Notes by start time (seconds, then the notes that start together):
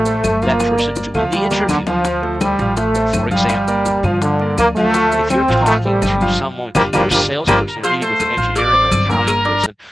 Already playing: A1 A3
0.05 A3 A4 C5, high bongo, high conga, maracas
0.24 G1, high bongo, low bongo, high conga, claves, maracas
0.42 F3 A#3 F4 F5, high conga, maracas
0.60 high bongo, high conga, claves, maracas
0.78 A#3 A#4 D5, high bongo, high conga, maracas
0.96 high bongo, high conga, maracas
1.14 D2 F3 A3 F4 F5, high bongo, high conga, low conga, claves, maracas
1.32 G3, high bongo, high conga, maracas
1.51 A#3 A#4 D5, low bongo, high conga, maracas
1.68 D2 D3, low bongo, high conga, claves, maracas
1.87 F3 F4 F5, low bongo, high conga, maracas
2.05 F3 F4 F5, high bongo, high conga, maracas
2.22 A3 A4 C5, high bongo, high conga
2.41 G3, high bongo, high conga, claves, maracas
2.59 A1 F3 F4 F5, high bongo, high conga, maracas
2.77 A3, high bongo, high conga, maracas
2.95 A3 A4 C5, high bongo, high conga, maracas
3.13 G1, high bongo, low bongo, high conga, claves, maracas
3.31 F3 G3 F4 F5, high conga, maracas
3.49 high bongo, high conga, claves, maracas
3.68 A#3 A#4 D5, high bongo, high conga, maracas
3.85 high bongo, high conga, maracas
4.03 G2 F3 F4 F5, high bongo, high conga, low conga, claves, maracas
4.22 D3, high bongo, high conga, maracas
4.39 A#3 A#4 D5, high bongo, high conga
4.58 D2 A#3, high bongo, low bongo, high conga, claves, maracas
4.76 F3 A3 F4 F5, high conga, maracas
4.94 F3 F4 F5, high bongo, high conga, maracas
5.12 A3 A4 C5, high bongo, high conga, maracas
5.30 C4, high bongo, high conga, claves, maracas
5.48 A1 F3 F4 F5, high bongo, high conga, maracas
5.66 A3, high bongo, high conga, maracas
5.84 G3 A3 A4 C5, high bongo, high conga
6.02 G1, high bongo, low bongo, high conga, claves, maracas
6.21 F3 F4 F5, high conga, maracas
6.75 G1 F3 G3 A#3 D4 F4 G4, low bongo, low conga, claves, maracas
6.93 G1 F3 G3 A#3 D4 F4 G4, low bongo, low conga, claves, maracas
7.11 G1 F3 G3 A#3 D4 F4 G4, low bongo, low conga, claves, maracas
7.47 G1 F3 G3 A#3 D4 F4 G4, low bongo, low conga, claves, maracas
7.66 A#4 A#5
7.83 F3 F4 C5 F5 C6, cowbell, high conga, maracas
8.02 A3 A4 C5 A5 C6, high conga, maracas
8.20 cowbell, high conga, claves, maracas
8.37 A1 F4 F5 F6, high conga, maracas
8.56 D5 D6, cowbell, high conga, maracas
8.73 C4 C5 C6, high conga
8.91 G1, cowbell, high conga, claves, maracas
9.09 A#3 A#4 A#5, high conga, maracas
9.27 cowbell, high conga, claves, maracas
9.45 D4 D5 D6, cowbell, high conga